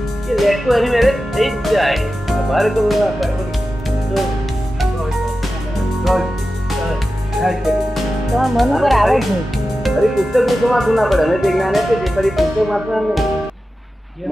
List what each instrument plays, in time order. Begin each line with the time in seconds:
Already playing: fingered electric bass C#2, woodwind section C#3 F3 G#3 F4, felt piano F3 G#3 C#4 G#4
0.07 closed hi-hat
0.23 closed hi-hat
0.37 felt piano C#4 C#5, snare, clap, closed hi-hat
0.70 fingered electric bass C#2, closed hi-hat
0.86 closed hi-hat
1.01 felt piano F3 G#3 C#4 C#5, kick, closed hi-hat
1.33 fingered electric bass C#2, felt piano F4 F5, closed hi-hat
1.49 closed hi-hat
1.64 felt piano D#4 D#5, snare, clap, closed hi-hat
1.81 closed hi-hat
1.96 fingered electric bass G1, kick, closed hi-hat
2.13 closed hi-hat
2.28 fingered electric bass G#1, woodwind section C3 D#3 D#4, felt piano D#3 G#3 C4 F4 F5, kick, closed hi-hat
2.45 closed hi-hat
2.60 closed hi-hat
2.76 closed hi-hat
2.91 felt piano D#4 D#5, snare, clap, closed hi-hat
3.23 fingered electric bass G#1, kick, closed hi-hat
3.38 closed hi-hat
3.54 kick, closed hi-hat
3.85 fingered electric bass G#1, felt piano D#3 G#3 C4, kick, closed hi-hat
4.01 closed hi-hat
4.16 felt piano G4 G5, snare, clap, closed hi-hat
4.48 fingered electric bass D#1, kick, open hi-hat
4.65 closed hi-hat
4.80 fingered electric bass F#1, woodwind section C#3 F#3 A#3 F#4, felt piano F#4 F#5, kick, closed hi-hat
4.97 closed hi-hat
5.11 felt piano A#4 A#5, closed hi-hat
5.28 closed hi-hat
5.43 snare, clap, closed hi-hat
5.60 closed hi-hat
5.75 fingered electric bass F#1, felt piano F#3 A#3 C#4, closed hi-hat
5.91 closed hi-hat
6.06 felt piano A#4 A#5, kick, closed hi-hat
6.38 fingered electric bass F#1, closed hi-hat
6.54 closed hi-hat
6.70 felt piano G#4 G#5, snare, clap, closed hi-hat
6.86 closed hi-hat
7.02 fingered electric bass G#1, woodwind section C3 D#3 G#3 D#4, kick, closed hi-hat
7.18 closed hi-hat
7.32 felt piano G#4 G#5, closed hi-hat
7.50 closed hi-hat
7.65 felt piano D#4 D#5, closed hi-hat
7.80 closed hi-hat
7.96 felt piano D#3 G#3 C4, snare, clap, closed hi-hat
8.14 closed hi-hat
8.28 fingered electric bass G#1, closed hi-hat
8.44 snare, closed hi-hat
8.59 kick, closed hi-hat
8.75 closed hi-hat
8.91 fingered electric bass G#1, kick, closed hi-hat
9.06 closed hi-hat
9.22 snare, clap, closed hi-hat
9.53 fingered electric bass C2, felt piano D#3 G#3 C4, kick, closed hi-hat
9.70 closed hi-hat
9.85 fingered electric bass C#2, woodwind section C#3 F3 F4, felt piano F3 G#3 C4 C#4 C5, kick, closed hi-hat
10.01 closed hi-hat
10.17 closed hi-hat
10.33 closed hi-hat
10.48 felt piano C#4 C#5, snare, clap, closed hi-hat
10.65 closed hi-hat
10.80 fingered electric bass C#2, closed hi-hat
10.96 closed hi-hat
11.11 felt piano C#4 C#5, kick, closed hi-hat
11.42 fingered electric bass C#2, felt piano F4 F5, closed hi-hat
11.60 closed hi-hat
11.74 felt piano F4 F5, snare, clap, closed hi-hat
12.06 fingered electric bass C#2, kick, closed hi-hat
12.23 closed hi-hat
12.37 fingered electric bass D#2, woodwind section D#3 G3 A#3 G4, felt piano D#4 D#5, kick, snare, crash
13.17 fingered electric bass D#2, felt piano G4 G5, kick, snare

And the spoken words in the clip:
કે લેટગો એની મેરેજ થઈ જ જાય. તમારે કરવું ના પડે. તો સહજ થઈ જાય. સહજ. વ્યાજ તમારા મન ઉપર આવે જ નહીં. ફરી પુસ્તક પુસ્તક વાંચવું ના પડે. અમે જે જ્ઞાન આપીએ છીએ ફરી પુસ્તક વાંચવાનું નહીં.